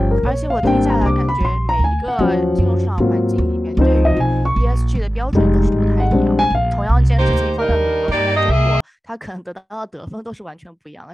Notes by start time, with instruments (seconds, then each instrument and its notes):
Already playing: upright bass G1, grand piano F3 G3 C#4 G5
0.11 grand piano A#4
0.23 upright bass A#1, grand piano C#5
0.50 grand piano F5
0.63 upright bass G#1, grand piano G3 A#3 C4 D4
0.67 grand piano G5
0.90 grand piano A#5
1.01 upright bass C2
1.06 grand piano D6
1.29 grand piano B5
1.41 upright bass A#1
1.45 grand piano C6
1.69 grand piano A#5
1.79 upright bass D2
1.84 grand piano G#5
2.05 grand piano F#5, muted upright bass stroke
2.19 upright bass D#2, grand piano F3 F#3 C#4
2.58 upright bass F#2
2.98 upright bass G#2, grand piano F#3 A#3 C4 F4
3.38 upright bass D#2
3.77 upright bass C#2, grand piano F3 C4 D#4
3.81 grand piano C5
4.05 grand piano D#5
4.17 upright bass B1, grand piano G#5
4.45 grand piano C#6
4.56 upright bass A#1
4.95 upright bass G#1
5.33 upright bass F1, grand piano G3 G#3 D#4
5.72 upright bass G#1
6.00 grand piano F#5
6.11 upright bass A#1, grand piano G3 G#3 C4 D4
6.39 grand piano G#5
6.50 upright bass A#1
6.55 grand piano F5
6.89 upright bass C2
7.19 saxophone section A#3 D#4 G4 C5
7.28 upright bass D2
7.59 saxophone section G3 D4 D#4 A#4
7.69 upright bass D#2
8.08 upright bass G2, saxophone section A#3 D#4 D5
8.12 saxophone section G4
8.36 saxophone section A#3 D4 G4 D#5
8.48 upright bass C2, saxophone section A#3 G#4 D#5 E5